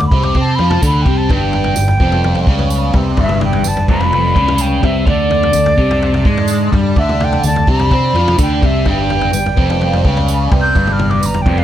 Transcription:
0.00 0.10 D2 medium
0.00 floor tom medium
0.07 0.25 B5 medium
0.11 0.33 C2 medium
0.11 0.35 C3 loud
0.11 kick loud
0.11 mid tom medium
0.23 0.37 D6 medium
0.23 floor tom medium
0.35 0.57 C3 medium
0.35 0.58 C4 medium
0.35 kick loud
0.35 floor tom medium
0.41 0.57 A5 medium
0.55 0.81 F2 medium
0.55 0.82 F3 medium
0.55 0.71 B5 medium
0.55 floor tom medium
0.70 0.83 A5 medium
0.70 floor tom medium
0.70 mid tom medium
0.82 1.04 D2 medium
0.82 1.05 D3 medium
0.82 kick medium
0.82 tambourine medium
0.86 1.04 B5 medium
1.02 1.19 G5 medium
1.02 kick loud
1.02 floor tom medium
1.06 1.28 C2 medium
1.06 1.29 C3 loud
1.18 1.31 A5 medium
1.29 1.73 G1 medium
1.29 1.76 G2 medium
1.29 5.04 G3 medium
1.29 5.04 B3 medium
1.29 5.04 B4 medium
1.29 5.04 D5 medium
1.29 kick loud
1.29 floor tom medium
1.34 2.69 G5 loud
1.53 floor tom medium
1.64 floor tom medium
1.76 1.99 G1 medium
1.76 1.95 G2 medium
1.76 tambourine medium
1.88 floor tom medium
2.00 2.44 F1 medium
2.00 2.46 F2 medium
2.00 kick loud
2.12 floor tom medium
2.24 floor tom medium
2.35 floor tom medium
2.47 2.91 C#2 medium
2.47 2.93 C#3 medium
2.47 kick loud
2.59 floor tom medium
2.70 tambourine medium
2.94 3.16 C2 loud
2.94 3.17 C3 loud
2.94 kick medium
2.94 floor tom medium
3.17 3.62 G1 medium
3.17 3.64 G2 loud
3.17 kick medium
3.17 floor tom medium
3.21 3.42 E5 medium
3.29 mid tom medium
3.41 3.69 G5 medium
3.41 floor tom medium
3.41 mid tom medium
3.53 floor tom medium
3.64 3.87 G1 medium
3.64 3.84 G2 medium
3.64 3.89 A5 medium
3.64 tambourine medium
3.77 floor tom medium
3.88 4.32 F1 medium
3.88 4.35 F2 loud
3.88 4.63 B5 medium
3.88 kick medium
3.88 mid tom medium
4.01 floor tom medium
4.13 floor tom medium
4.35 4.80 C#2 medium
4.35 4.82 C#3 medium
4.35 kick medium
4.35 floor tom medium
4.48 floor tom medium
4.48 mid tom medium
4.58 4.86 G5 medium
4.58 tambourine loud
4.82 5.05 C2 loud
4.82 5.06 C3 loud
4.82 5.07 E5 medium
4.82 kick loud
4.82 floor tom medium
5.05 5.51 D2 medium
5.05 8.81 D3 medium
5.05 5.52 D3 loud
5.05 8.81 D5 medium
5.05 6.46 D5 loud
5.05 8.81 A5 medium
5.05 kick medium
5.05 floor tom medium
5.31 floor tom medium
5.43 floor tom medium
5.53 5.76 D2 medium
5.53 5.73 D3 medium
5.53 tambourine loud
5.66 floor tom medium
5.77 6.22 C2 medium
5.77 6.24 C3 loud
5.77 kick loud
5.91 floor tom medium
6.02 floor tom medium
6.14 floor tom medium
6.24 6.69 G#2 medium
6.24 6.71 G#3 loud
6.24 kick loud
6.37 floor tom medium
6.48 tambourine medium
6.72 6.95 G2 medium
6.72 6.95 G3 loud
6.72 kick loud
6.72 floor tom medium
6.96 7.41 D2 medium
6.96 7.43 D3 medium
6.96 7.26 E5 medium
6.96 kick loud
6.96 floor tom medium
7.09 mid tom medium
7.20 7.45 G5 medium
7.20 floor tom medium
7.20 mid tom medium
7.33 floor tom medium
7.43 7.65 D2 medium
7.43 7.63 D3 medium
7.43 7.68 A5 medium
7.43 tambourine medium
7.56 floor tom medium
7.67 7.89 C2 medium
7.67 7.90 C3 loud
7.67 8.38 B5 medium
7.67 kick loud
7.67 mid tom medium
7.79 floor tom medium
7.91 8.13 C3 medium
7.91 8.14 C4 medium
7.91 kick loud
7.91 floor tom medium
8.13 8.36 F2 medium
8.13 8.37 F3 loud
8.13 floor tom medium
8.28 floor tom medium
8.28 mid tom medium
8.37 8.61 D2 medium
8.37 8.61 D3 loud
8.37 kick loud
8.37 tambourine medium
8.42 8.67 G5 medium
8.62 8.85 C2 medium
8.62 8.85 C3 medium
8.62 8.87 E5 medium
8.62 kick loud
8.62 floor tom medium
8.84 9.30 G1 medium
8.84 9.32 G2 medium
8.84 11.64 G3 medium
8.84 11.64 B3 medium
8.84 11.64 B4 medium
8.84 11.64 D5 medium
8.84 kick medium
8.84 floor tom medium
8.89 10.26 G5 loud
9.10 floor tom medium
9.21 floor tom medium
9.33 9.55 G1 medium
9.33 9.52 G2 medium
9.33 tambourine medium
9.46 floor tom medium
9.56 10.01 F1 medium
9.56 10.03 F2 medium
9.56 kick loud
9.70 floor tom medium
9.81 floor tom medium
9.93 floor tom medium
10.04 10.48 C#2 medium
10.04 10.51 C#3 medium
10.04 kick loud
10.17 floor tom medium
10.28 tambourine medium
10.52 10.74 C2 loud
10.52 10.74 C3 loud
10.52 kick loud
10.52 floor tom medium
10.62 10.94 G6 loud
10.75 11.19 G1 medium
10.75 11.21 G2 loud
10.75 kick loud
10.75 floor tom medium
10.87 mid tom medium
10.93 11.12 F6 medium
10.99 floor tom medium
10.99 mid tom medium
11.10 11.27 D6 medium
11.10 floor tom medium
11.23 11.44 G1 medium
11.23 11.42 G2 medium
11.23 11.43 A#5 medium
11.23 tambourine medium
11.34 floor tom medium
11.42 11.59 G5 medium
11.46 11.64 F1 medium
11.46 11.64 F2 loud
11.46 kick loud
11.46 mid tom medium
11.58 11.64 F5 medium
11.58 floor tom medium

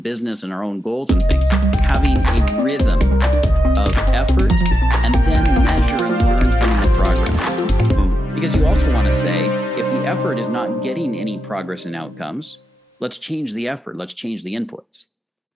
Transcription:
1.09 1.17 C4 loud
1.09 1.75 D#5 loud
1.09 kick loud
1.09 closed hi-hat medium
1.20 closed hi-hat soft
1.30 1.69 C2 loud
1.30 1.41 C4 medium
1.30 finger snap medium
1.30 closed hi-hat medium
1.41 closed hi-hat soft
1.52 1.56 G3 loud
1.52 clap loud
1.52 closed hi-hat medium
1.62 1.67 G3 loud
1.62 closed hi-hat soft
1.73 2.28 C2 medium
1.73 2.39 G5 loud
1.73 finger snap soft
1.73 kick loud
1.73 closed hi-hat medium
1.78 finger snap soft
1.84 1.88 D4 medium
1.84 finger snap soft
1.84 closed hi-hat soft
1.89 finger snap medium
1.94 kick loud
1.94 closed hi-hat medium
2.05 finger snap medium
2.05 closed hi-hat soft
2.16 2.23 C4 loud
2.16 kick loud
2.26 2.35 D#2 medium
2.26 clap loud
2.26 closed hi-hat soft
2.37 2.45 C2 loud
2.37 2.60 D#5 medium
2.37 closed hi-hat medium
2.48 finger snap medium
2.48 closed hi-hat soft
2.58 2.66 C4 loud
2.58 2.81 D5 medium
2.69 closed hi-hat soft
2.79 2.90 C4 medium
2.79 3.03 C5 loud
2.79 kick loud
2.79 closed hi-hat medium
2.90 closed hi-hat soft
3.01 3.40 C2 loud
3.01 3.05 G3 loud
3.01 3.24 A#4 medium
3.01 finger snap soft
3.01 closed hi-hat medium
3.11 3.16 G3 loud
3.22 3.45 D5 loud
3.22 clap loud
3.22 closed hi-hat medium
3.33 3.37 D4 medium
3.33 closed hi-hat soft
3.43 3.82 C2 loud
3.43 4.29 D#5 loud
3.43 kick loud
3.43 closed hi-hat medium
3.65 3.72 C4 loud
3.75 closed hi-hat soft
3.86 3.94 C2 loud
3.86 finger snap soft
3.86 kick loud
3.86 closed hi-hat medium
3.90 finger snap soft
3.90 closed hi-hat medium
3.93 finger snap soft
3.93 clap loud
3.93 closed hi-hat medium
3.97 4.25 G1 medium
3.97 closed hi-hat soft
4.07 4.15 C4 loud
4.07 closed hi-hat medium
4.18 closed hi-hat soft
4.28 4.37 C2 medium
4.28 4.39 C4 medium
4.28 closed hi-hat medium
4.39 4.47 G1 loud
4.39 finger snap soft
4.39 closed hi-hat soft
4.50 4.54 F3 loud
4.50 6.20 A#3 medium
4.50 4.72 A#5 loud
4.50 kick loud
4.50 closed hi-hat medium
4.60 4.65 F3 loud
4.60 closed hi-hat soft
4.66 finger snap medium
4.66 closed hi-hat medium
4.67 5.10 A#1 loud
4.67 4.94 A5 loud
4.67 closed hi-hat soft
4.75 closed hi-hat soft
4.81 4.86 C4 medium
4.81 6.88 F4 medium
4.92 5.15 A#5 loud
4.92 clap loud
4.92 closed hi-hat medium
5.03 closed hi-hat soft
5.13 5.68 A#1 loud
5.13 5.21 A#3 loud
5.13 6.81 C5 medium
5.13 6.00 G5 loud
5.13 finger snap medium
5.13 kick loud
5.13 closed hi-hat medium
5.26 6.88 D5 medium
5.35 kick loud
5.35 closed hi-hat medium
5.45 finger snap medium
5.45 closed hi-hat soft
5.56 5.64 A#3 loud
5.56 kick loud
5.67 5.75 D2 medium
5.67 clap loud
5.67 closed hi-hat soft
5.77 5.86 A#1 loud
5.77 5.88 A#3 medium
5.77 closed hi-hat medium
5.83 closed hi-hat soft
5.88 finger snap medium
5.99 6.03 F3 loud
5.99 6.83 F5 loud
5.99 closed hi-hat medium
6.09 6.14 F3 loud
6.20 7.90 F3 medium
6.20 kick loud
6.20 closed hi-hat medium
6.31 6.35 G4 medium
6.31 closed hi-hat soft
6.38 6.80 A1 loud
6.38 finger snap soft
6.38 closed hi-hat soft
6.45 7.90 C4 medium
6.45 closed hi-hat soft
6.52 closed hi-hat soft
6.56 7.90 G4 medium
6.62 6.70 F4 loud
6.62 clap loud
6.62 closed hi-hat medium
6.66 clap medium
6.70 clap medium
6.73 clap medium
6.73 closed hi-hat soft
6.77 clap medium
6.80 7.23 A1 loud
6.80 7.23 C5 medium
6.80 kick loud
6.80 clap soft
6.80 closed hi-hat medium
6.90 7.90 A4 medium
6.94 closed hi-hat soft
7.05 7.13 F4 loud
7.05 closed hi-hat medium
7.16 closed hi-hat soft
7.26 7.34 F4 medium
7.26 finger snap medium
7.26 kick soft
7.26 closed hi-hat medium
7.29 kick medium
7.32 kick medium
7.34 kick medium
7.34 clap medium
7.34 closed hi-hat soft
7.40 clap medium
7.42 clap medium
7.42 closed hi-hat soft
7.45 7.58 F5 medium
7.45 clap loud
7.45 closed hi-hat medium
7.51 closed hi-hat soft
7.58 7.63 F4 medium
7.58 closed hi-hat soft
7.69 7.77 G1 loud
7.69 closed hi-hat medium
7.80 7.88 A2 medium
7.80 7.87 F4 medium
7.80 finger snap soft
7.85 closed hi-hat soft
7.90 8.02 C2 medium
7.90 12.07 C3 medium
7.90 8.02 C4 medium
7.90 8.02 C5 medium
7.90 kick loud
7.96 12.07 G3 medium
8.03 12.07 D4 medium
8.09 12.07 D#4 medium
8.54 9.14 C2 loud
8.54 8.66 C4 medium
8.54 12.07 C5 loud
8.54 kick loud

